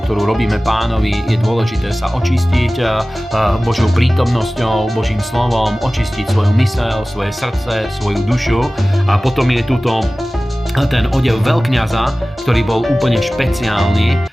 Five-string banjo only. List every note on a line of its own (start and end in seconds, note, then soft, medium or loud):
0.03 0.17 D4 medium
0.19 0.33 F4 medium
0.34 0.64 G#4 medium
0.66 0.74 F4 medium
0.81 0.96 D4 medium
0.97 1.11 F4 medium
1.12 1.26 G#4 medium
1.28 1.42 D4 medium
1.43 1.58 F4 medium
1.59 1.89 G#4 medium
1.90 1.99 F4 medium
2.06 2.21 D4 medium
2.22 2.36 F4 medium
2.37 2.51 G#4 medium
2.53 2.67 D#4 medium
2.68 2.83 F4 medium
2.84 3.14 G4 medium
3.15 3.24 F4 medium
3.31 3.46 D#4 medium
3.47 3.61 F4 medium
3.62 3.76 G4 medium
3.78 3.92 D#4 medium
3.93 4.08 F4 medium
4.09 4.39 G4 medium
4.40 4.49 F4 medium
4.56 4.71 D#4 medium
4.72 4.86 F4 medium
4.87 5.01 G4 medium
5.03 5.17 D4 medium
5.18 5.33 D#4 medium
5.34 5.64 G4 medium
5.66 5.74 D#4 medium
5.81 5.96 D4 medium
5.97 6.11 D#4 medium
6.12 6.26 G4 medium
6.28 6.42 D4 medium
6.43 6.58 D#4 medium
6.59 6.89 G4 medium
6.90 6.99 D#4 medium
7.06 7.21 D4 medium
7.22 7.36 D#4 medium
7.37 7.51 G4 medium
7.53 7.67 D4 medium
7.68 7.83 F4 medium
7.84 8.14 G4 medium
8.15 8.24 F4 medium
8.31 8.46 D4 medium
8.46 8.61 F4 medium
8.62 8.76 G4 medium
8.78 8.92 D4 medium
8.93 9.08 F4 medium
9.09 9.39 G4 medium
9.40 9.49 F4 medium
9.56 9.71 D4 medium
9.72 9.86 F4 medium
9.87 10.01 G4 medium
10.03 10.17 D4 medium
10.18 10.33 F4 medium
10.34 10.64 G#4 medium
10.65 10.74 F4 medium
10.81 10.96 D4 medium
10.96 11.11 F4 medium
11.12 11.26 G#4 medium
11.28 11.42 D4 medium
11.43 11.58 F4 medium
11.59 11.73 D4 medium
11.90 12.04 F4 medium
12.06 12.21 D4 medium
12.22 12.36 D5 medium
12.38 12.51 F4 medium
12.53 12.67 D#4 medium
12.69 12.83 F4 medium
12.84 13.14 G4 medium
13.16 13.24 F4 medium
13.31 13.46 D#4 medium
13.47 13.61 F4 medium
13.62 13.76 G4 medium
13.78 13.92 D#4 medium
13.94 14.08 F4 medium
14.09 14.28 G4 medium